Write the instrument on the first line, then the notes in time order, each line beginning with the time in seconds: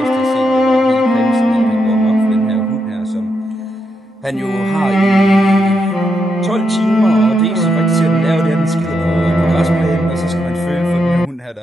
cello
0.02 C4
1.06 A#3
1.61 A3
4.36 G3
5.93 F3
6.48 A3
7.60 E3
8.84 F2 E3
10.14 F3